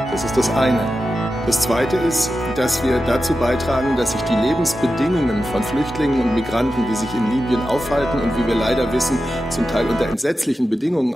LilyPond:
<<
  \new Staff \with { instrumentName = "Pipe organ" } { \time 4/4 \key e \major \tempo 4 = 95 fis''16 cis''16 fis'16 e''16 fis''16 cis''16 fis'16 e''16 fis''16 b'16 fis'16 dis''16 fis''16 b'16 fis'16 dis''16 | gis''16 b'16 gis'16 e''16 gis''16 b'16 gis'16 e''16 gis''16 cis''16 gis'16 e''16 gis''16 cis''16 gis'16 e''16 | fis''16 b'16 fis'16 dis''16 fis''16 b'16 fis'16 dis''16 fis''16 b'16 fis'16 dis''16 fis''16 b'16 fis'16 dis''16 | b'16 gis'16 <b' e''>16 b,16 b'16 gis'16 <b' e''>16 b,16 b'16 gis'16 <b' e''>16 b,16 b'16 gis'16 <b' e''>16 b,16 | }
  \new Staff \with { instrumentName = "Pipe organ" } { \clef bass \time 4/4 \key e \major << { a,8 e8 r8 e8 b,8 fis8 dis'8 fis8 | e,8 b,8 r8 b,8 a,8 e8 r8 e8 | b,8 fis8 b8 fis8 b,8 b8 fis8 b8 | e,8. b16 cis'16 b16 r8 b,16 r8 b16 cis'16 b16 r8 | } \\ { a,,2 b,,2 | e,,2 a,,2 | b,,2 b,,2 | e,,1 | } >> }
>>